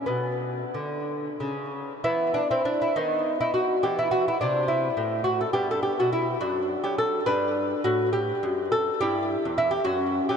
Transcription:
0.06 0.61 B2 soft
0.06 1.03 B3 soft
0.74 1.28 D3 soft
1.40 1.92 C#3 soft
2.04 2.41 E3 medium
2.04 2.50 B3 soft
2.04 2.33 E4 medium
2.34 2.50 D4 medium
2.51 2.65 C4 medium
2.51 2.80 E4 soft
2.65 2.80 D4 medium
2.82 2.96 E4 medium
2.96 3.31 D#3 soft
2.96 3.80 B3 soft
2.96 3.38 D#4 medium
3.40 3.75 D#4 soft
3.40 3.53 E4 medium
3.54 3.82 F#4 medium
3.83 4.30 E3 medium
3.83 5.53 B3 soft
3.83 3.98 G4 medium
3.99 4.11 E4 medium
4.11 4.27 F#4 medium
4.28 4.40 E4 medium
4.41 4.88 C3 medium
4.41 4.68 D4 medium
4.68 5.24 E4 medium
4.97 5.44 A2 medium
5.24 5.41 F#4 medium
5.41 5.53 A4 medium
5.53 5.89 G2 medium
5.53 6.37 B3 soft
5.53 5.69 G4 medium
5.71 5.82 A4 medium
5.83 5.98 G4 medium
5.99 6.34 B2 medium
5.99 6.12 F#4 medium
6.13 6.40 E4 medium
6.41 6.75 F#2 medium
6.41 7.23 D4 soft
6.41 6.82 F#4 medium
6.84 7.18 F#3 soft
6.84 6.98 G4 medium
6.98 7.26 A4 medium
7.26 7.73 G2 medium
7.26 8.96 D4 soft
7.26 7.81 B4 medium
7.84 8.31 A2 medium
7.84 8.12 F#4 medium
8.13 8.68 G4 medium
8.43 8.89 F#2 medium
8.72 8.99 A4 medium
9.01 9.35 G2 medium
9.01 9.57 E4 soft
9.01 9.55 G4 medium
9.45 9.79 E2 medium
9.58 9.72 E4 medium
9.71 9.85 G4 medium
9.84 10.19 F#2 medium
9.84 10.36 C#4 soft
9.84 10.26 F#4 medium
10.29 10.36 F#3 medium
10.29 10.36 G4 medium

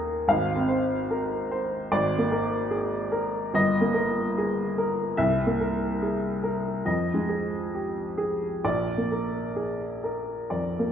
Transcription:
0.00 0.25 D#2 soft
0.00 0.31 A#3 soft
0.00 0.31 G#4 soft
0.00 0.32 A#4 soft
0.00 0.31 D#5 medium
0.28 1.87 G#1 medium
0.28 0.94 F5 medium
0.56 0.99 C4 soft
0.68 1.34 C5 soft
1.11 1.51 A#4 soft
1.51 1.92 C5 soft
1.92 3.50 G#1 medium
1.92 2.56 D5 medium
2.18 2.61 A#3 soft
2.31 2.96 A#4 soft
2.70 3.12 G#4 soft
3.12 3.53 A#4 soft
3.54 5.15 G1 medium
3.54 4.20 D#5 medium
3.81 4.25 A#3 soft
3.94 4.60 A#4 medium
4.38 4.78 G#4 soft
4.78 5.19 A#4 soft
5.17 6.81 C2 medium
5.17 5.84 E5 medium
5.46 5.91 A#3 soft
5.61 6.27 A#4 soft
6.02 6.43 G#4 soft
6.43 6.86 A#4 soft
6.85 8.59 F2 soft
6.85 7.55 D#5 medium
7.14 7.60 G#3 soft
7.29 7.99 G#4 soft
7.74 8.18 G4 soft
8.18 8.63 G#4 soft
8.65 10.47 A#1 soft
8.65 9.39 D5 medium
8.98 9.46 A#3 soft
9.12 9.86 A#4 soft
9.56 10.03 G#4 soft
10.04 10.77 A#4 soft
10.50 10.92 F2 soft
10.50 10.92 D5 soft
10.79 10.92 A#3 soft

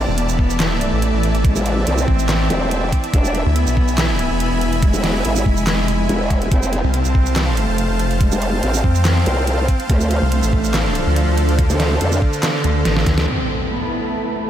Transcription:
0.00 3.10 E3 medium
0.00 3.10 D5 medium
0.00 6.48 E5 medium
0.00 3.10 A5 medium
0.08 0.27 E1 loud
0.18 0.73 B3 loud
0.18 closed hi-hat medium
0.29 0.91 E1 loud
0.29 shaker medium
0.39 kick medium
0.50 shaker medium
0.60 snare loud
0.60 clap medium
0.60 closed hi-hat medium
0.81 1.37 A3 loud
0.81 closed hi-hat medium
0.92 1.12 A1 loud
1.02 closed hi-hat medium
1.13 1.54 A1 loud
1.23 closed hi-hat medium
1.35 closed hi-hat soft
1.45 1.75 G#3 medium
1.45 kick loud
1.45 closed hi-hat medium
1.56 1.85 A1 loud
1.56 shaker medium
1.66 closed hi-hat medium
1.87 2.06 C2 loud
1.87 3.06 C4 loud
1.87 closed hi-hat medium
1.98 shaker medium
2.08 2.49 A1 loud
2.08 kick medium
2.19 shaker medium
2.29 snare loud
2.29 clap medium
2.29 closed hi-hat medium
2.50 2.91 E1 medium
2.50 closed hi-hat medium
2.71 closed hi-hat medium
2.92 kick medium
2.92 closed hi-hat medium
3.04 closed hi-hat soft
3.14 3.44 E1 loud
3.14 3.44 D4 loud
3.14 6.48 E4 medium
3.14 6.48 G#5 medium
3.14 6.48 B5 medium
3.14 kick loud
3.14 closed hi-hat medium
3.25 shaker medium
3.35 closed hi-hat soft
3.46 3.65 D2 loud
3.56 4.11 B3 loud
3.56 closed hi-hat medium
3.67 4.29 B1 loud
3.67 shaker medium
3.77 kick medium
3.88 shaker medium
3.98 snare loud
3.98 clap medium
3.98 closed hi-hat medium
4.19 4.75 B3 loud
4.19 closed hi-hat medium
4.30 4.50 E1 loud
4.40 closed hi-hat medium
4.52 4.92 E1 loud
4.61 closed hi-hat medium
4.73 closed hi-hat soft
4.83 5.13 G#3 medium
4.83 kick loud
4.83 closed hi-hat medium
4.94 5.23 E1 loud
4.94 shaker medium
5.04 snare medium
5.04 closed hi-hat soft
5.25 5.44 G#1 loud
5.25 6.44 G#3 loud
5.25 closed hi-hat medium
5.36 shaker medium
5.46 6.08 F1 loud
5.46 kick medium
5.57 shaker medium
5.67 snare loud
5.67 clap medium
5.67 closed hi-hat medium
5.88 closed hi-hat soft
6.09 6.50 E1 loud
6.09 closed hi-hat medium
6.30 kick medium
6.30 closed hi-hat medium
6.42 closed hi-hat soft
6.52 6.82 F1 loud
6.52 6.82 C4 loud
6.52 13.24 C5 medium
6.52 13.24 F5 medium
6.52 9.86 A5 medium
6.52 kick loud
6.52 closed hi-hat medium
6.63 shaker medium
6.73 closed hi-hat soft
6.84 7.03 C2 loud
6.94 7.49 C4 loud
6.94 closed hi-hat medium
7.05 7.67 C2 loud
7.05 shaker medium
7.15 kick medium
7.26 shaker medium
7.36 snare loud
7.36 clap medium
7.36 closed hi-hat medium
7.57 8.13 A3 loud
7.57 closed hi-hat medium
7.68 7.88 F1 loud
7.78 closed hi-hat medium
7.90 8.30 F1 loud
7.99 closed hi-hat medium
8.11 closed hi-hat soft
8.21 8.51 G#3 medium
8.21 kick loud
8.21 closed hi-hat medium
8.32 8.61 F1 loud
8.32 shaker medium
8.42 closed hi-hat medium
8.63 8.82 A1 loud
8.63 9.82 C4 loud
8.63 closed hi-hat medium
8.74 shaker medium
8.84 9.25 F2 loud
8.84 kick medium
8.95 shaker medium
9.05 snare loud
9.05 clap medium
9.05 closed hi-hat medium
9.26 9.67 C2 loud
9.26 closed hi-hat medium
9.47 closed hi-hat medium
9.68 kick medium
9.68 closed hi-hat medium
9.80 closed hi-hat soft
9.90 10.20 D2 loud
9.90 10.20 A3 loud
9.90 13.24 D4 medium
9.90 13.24 A4 medium
9.90 kick loud
9.90 closed hi-hat medium
10.01 shaker medium
10.11 closed hi-hat medium
10.22 10.41 C2 loud
10.32 10.87 A3 loud
10.32 closed hi-hat medium
10.43 11.05 A1 loud
10.43 shaker medium
10.53 kick medium
10.64 shaker medium
10.74 snare loud
10.74 clap medium
10.74 closed hi-hat medium
10.95 11.51 F3 loud
10.95 closed hi-hat medium
11.06 11.26 D2 loud
11.16 closed hi-hat medium
11.28 11.68 D2 loud
11.38 closed hi-hat medium
11.49 closed hi-hat soft
11.59 11.89 D3 medium
11.59 kick loud
11.59 closed hi-hat medium
11.70 11.99 D2 loud
11.70 shaker medium
11.80 snare medium
11.80 closed hi-hat medium
12.01 12.20 F2 loud
12.01 13.20 D3 loud
12.01 closed hi-hat medium
12.12 shaker medium
12.22 kick medium
12.33 shaker medium
12.43 snare loud
12.43 clap medium
12.43 closed hi-hat medium
12.64 12.84 D2 loud
12.64 closed hi-hat medium
12.85 13.05 A1 medium
12.85 snare medium
12.85 closed hi-hat medium
12.97 snare medium
13.06 13.26 D2 loud
13.06 kick medium
13.06 snare medium
13.06 closed hi-hat medium
13.18 snare medium
13.18 closed hi-hat soft
13.28 14.50 A3 medium
13.28 13.58 C4 medium
13.28 14.50 E4 medium
13.28 14.50 A4 medium
13.28 14.50 B4 medium
13.28 14.50 A5 medium
13.28 crash medium
13.28 impact medium
13.44 14.50 B5 medium
13.63 14.50 E5 medium
13.70 14.25 B3 medium
14.33 14.50 A3 medium

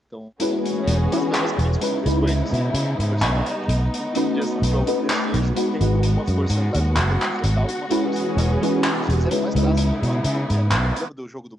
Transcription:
0.40 1.80 E3 medium
0.40 1.06 G#3 medium
0.40 1.79 B3 medium
0.40 1.06 C#4 medium
0.40 1.80 C#4 medium
0.40 1.06 E4 medium
0.40 1.80 F#4 medium
0.40 1.07 F#4 medium
0.40 1.80 G#4 medium
0.40 1.07 B4 medium
0.40 closed hi-hat medium
0.66 closed hi-hat soft
0.87 1.06 E1 medium
0.87 closed hi-hat medium
1.12 1.75 G#3 medium
1.12 1.76 C#4 medium
1.12 1.76 E4 medium
1.12 1.76 F#4 medium
1.12 1.76 B4 medium
1.12 closed hi-hat medium
1.34 clap loud
1.34 closed hi-hat medium
1.59 1.75 E1 medium
1.59 closed hi-hat soft
1.80 3.66 C#3 medium
1.80 3.66 G#3 medium
1.80 2.00 G#3 medium
1.80 7.86 B3 medium
1.80 2.00 C#4 medium
1.80 5.52 D#4 medium
1.80 2.00 D#4 medium
1.80 3.66 E4 medium
1.80 2.00 E4 medium
1.80 2.01 B4 medium
1.80 closed hi-hat medium
2.05 2.41 C#2 medium
2.05 2.32 G#3 medium
2.05 2.33 C#4 medium
2.05 2.33 D#4 medium
2.05 2.33 E4 medium
2.05 2.33 B4 medium
2.05 closed hi-hat medium
2.27 closed hi-hat medium
2.52 2.69 B2 medium
2.52 closed hi-hat soft
2.74 2.93 C#3 medium
2.74 closed hi-hat medium
2.99 3.23 G#2 medium
2.99 closed hi-hat medium
3.21 3.40 B1 medium
3.21 clap loud
3.21 closed hi-hat medium
3.46 closed hi-hat soft
3.68 3.87 B1 medium
3.68 5.54 A3 medium
3.68 closed hi-hat medium
3.94 closed hi-hat medium
4.15 4.81 A3 medium
4.15 4.81 C#4 medium
4.15 4.81 D#4 medium
4.15 4.82 F#4 medium
4.15 4.82 B4 medium
4.15 closed hi-hat medium
4.41 closed hi-hat soft
4.62 4.81 B1 medium
4.62 closed hi-hat medium
4.86 5.50 A3 medium
4.86 5.51 C#4 medium
4.86 5.51 D#4 medium
4.86 5.51 F#4 medium
4.86 5.51 B4 medium
4.86 closed hi-hat medium
5.09 clap loud
5.09 closed hi-hat medium
5.34 5.51 B1 medium
5.34 closed hi-hat medium
5.55 5.75 G#3 medium
5.55 7.88 G#3 medium
5.55 5.75 B3 medium
5.55 5.75 D#4 medium
5.55 9.27 F#4 medium
5.55 5.75 F#4 medium
5.55 5.75 B4 medium
5.55 closed hi-hat medium
5.80 6.16 G#1 medium
5.80 6.07 G#3 medium
5.80 6.07 B3 medium
5.80 6.08 D#4 medium
5.80 6.08 F#4 medium
5.80 6.08 B4 medium
5.80 closed hi-hat medium
6.03 closed hi-hat medium
6.28 6.44 F#2 medium
6.28 closed hi-hat soft
6.50 6.69 G#2 loud
6.50 closed hi-hat medium
6.75 6.98 D#2 medium
6.75 closed hi-hat medium
6.96 7.16 F#1 medium
6.96 clap loud
6.96 closed hi-hat medium
7.21 clap soft
7.21 closed hi-hat soft
7.44 7.63 G#1 medium
7.44 closed hi-hat medium
7.69 closed hi-hat medium
7.90 9.30 E3 medium
7.90 8.56 G#3 medium
7.90 9.30 B3 medium
7.90 8.56 C#4 medium
7.90 9.30 C#4 medium
7.90 8.57 E4 medium
7.90 8.57 F#4 medium
7.90 9.30 G#4 medium
7.90 8.57 B4 medium
7.90 closed hi-hat medium
8.16 closed hi-hat medium
8.37 8.56 E1 medium
8.37 closed hi-hat medium
8.61 9.25 G#3 medium
8.61 9.26 C#4 medium
8.61 9.26 E4 medium
8.61 9.26 F#4 medium
8.61 9.26 B4 medium
8.61 closed hi-hat medium
8.84 clap loud
8.84 closed hi-hat medium
9.09 9.25 E1 medium
9.09 closed hi-hat medium
9.30 11.11 C#3 medium
9.30 9.50 G#3 medium
9.30 11.11 G#3 medium
9.30 11.11 B3 medium
9.30 9.50 C#4 medium
9.30 9.50 D#4 medium
9.30 11.11 D#4 medium
9.30 11.11 E4 medium
9.30 9.50 E4 medium
9.30 9.50 B4 medium
9.30 closed hi-hat medium
9.55 9.90 C#2 medium
9.55 9.82 G#3 medium
9.55 9.83 C#4 medium
9.55 9.83 D#4 medium
9.55 9.83 E4 medium
9.55 9.83 B4 medium
9.55 closed hi-hat medium
9.77 closed hi-hat medium
10.03 10.19 B2 loud
10.03 closed hi-hat medium
10.24 10.43 C#3 medium
10.24 closed hi-hat medium
10.50 10.73 G#2 medium
10.50 closed hi-hat medium
10.71 10.90 B1 medium
10.71 clap loud
10.71 closed hi-hat medium
10.96 closed hi-hat soft

